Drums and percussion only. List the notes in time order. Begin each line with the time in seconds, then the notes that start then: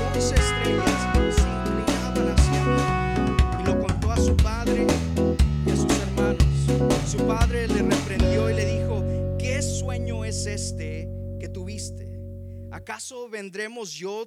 0.14 ride bell
0.36 kick, ride bell
0.65 ride bell
0.87 snare, ride bell
1.14 kick, ride bell
1.37 kick, ride bell
1.66 ride bell
1.87 snare, ride bell
2.15 ride bell
2.38 kick, snare
2.52 snare
2.77 snare
2.88 high tom
3.16 high tom
3.27 mid tom
3.39 kick
3.52 mid tom
3.66 mid tom
3.89 mid tom
4.02 floor tom
4.16 floor tom
4.28 floor tom
4.39 kick, ride bell
4.66 snare, ride bell
4.89 snare, ride bell
5.17 ride bell
5.39 kick, ride bell
5.68 snare, ride bell
5.89 snare, ride bell
6.17 ride bell
6.40 kick, ride bell
6.68 snare, ride bell
6.90 snare, ride bell
7.18 ride bell
7.41 kick, ride bell
7.69 snare, ride bell
7.91 snare, ride bell
8.20 kick, crash